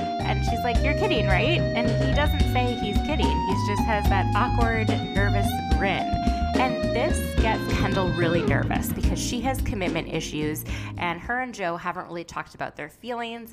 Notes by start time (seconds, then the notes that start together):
Already playing: A#3 D4 D#4 G4 F5
0.19 C2 G5, closed hi-hat
0.47 F2 F5, closed hi-hat
0.74 C2 A#3 C4 D#4 G4 D#5, kick, closed hi-hat
1.03 closed hi-hat
1.16 C2
1.30 kick, closed hi-hat
1.44 C2
1.56 A#3 C4 D#4 G4, high tom
1.71 muted upright bass stroke
1.85 C2, snare
2.00 snare
2.12 F2 F#5, kick
2.26 kick
2.39 G#1 A#3 B3 C#4 F#4, kick, closed hi-hat, crash, muted conga
2.55 low conga
2.67 closed hi-hat
2.81 G#2, low conga
2.95 muted upright bass stroke, kick, closed hi-hat, muted conga, high conga
3.09 C#2, low conga
3.22 A#3 B3 C#4 F#4 A#5, snare, closed hi-hat
3.37 low conga
3.50 G#1 B5, closed hi-hat, muted conga
3.77 C#2 G#5, closed hi-hat, high conga
3.93 low conga
4.04 G#1 A#3 B3 C#4 F4 G#5, kick, closed hi-hat, muted conga
4.21 low conga
4.32 closed hi-hat
4.48 G#1, low conga
4.61 kick, closed hi-hat, muted conga, high conga
4.68 F#5
4.75 G#1, low conga
4.87 A#3 B3 C#4 G#4 F#5, snare, closed hi-hat, low conga
5.03 muted upright bass stroke, low conga
5.15 G#1, closed hi-hat, muted conga
5.31 F5
5.43 F2 G5, closed hi-hat, high conga
5.59 low conga
5.71 A#1 G#3 C4 C#4 D#4, kick, closed hi-hat, muted conga
5.86 low conga
5.99 F5, closed hi-hat
6.13 A#2, low conga
6.27 muted upright bass stroke, kick, closed hi-hat, muted conga, high conga
6.41 D#2, low conga
6.54 G#3 C4 C#4 F4 D#5, snare, closed hi-hat, low conga
6.69 low conga
6.82 A#1, closed hi-hat, muted conga
7.09 D#2 C#5, closed hi-hat, high conga
7.24 low conga
7.38 A#1 G#3 C4 C#4 F4 C5, kick, snare, muted conga
7.53 snare
7.65 snare, low conga
7.79 A#1, high tom, low conga
7.92 high tom, muted conga
8.07 A#1, mid tom
8.21 G#3 C4 C#4 D#4, mid tom
8.34 muted upright bass stroke, mid tom, low conga
8.48 A#1, mid tom, muted conga
8.63 floor tom
8.75 D#2, floor tom, high conga, low conga
8.89 floor tom, low conga
9.03 A#1 G#3 C4 C#4 D#4, kick, closed hi-hat
9.31 closed hi-hat
9.45 G#1
9.59 kick, closed hi-hat
9.85 G#3 C4 C#4 F4, snare, closed hi-hat
10.13 closed hi-hat
10.41 A#1, closed hi-hat
10.68 G#1 G#3 C4 C#4 D#4, kick, closed hi-hat
10.96 A#2, closed hi-hat
11.10 F2
11.24 kick, closed hi-hat
11.37 F2
11.52 G#3 C4 C#4 F4, snare, closed hi-hat
11.65 A#1
11.80 closed hi-hat
12.07 D#2, high tom
12.21 muted upright bass stroke, floor tom